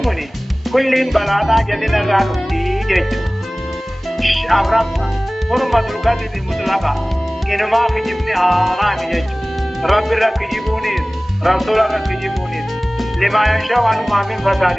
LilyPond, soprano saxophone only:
\new Staff \with { instrumentName = "Soprano saxophone" } { \time 4/4 \key d \mixolydian \tempo 4 = 97 r2. fis'4 | \key g \mixolydian g'8 a'4 c''4 e''8 e'4 | g'8 a'4 c''8 r8 e''8 e'4 | g'8 a'4 c''4 e''8 g'4 |
a'8 g'16 b'4.~ b'16 r8 g'4 | aes'8 bes'4 c''4 ees''8 g'4 | }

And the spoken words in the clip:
مني كل بلادا جلنا رانفتي جيتشو أبرفا حرمة الكذب مطلقة. إنما خجمني حرام جيتشو رب رك جيبونيس رسول رك جيبونيس لما ينشأ عنه ما من فساد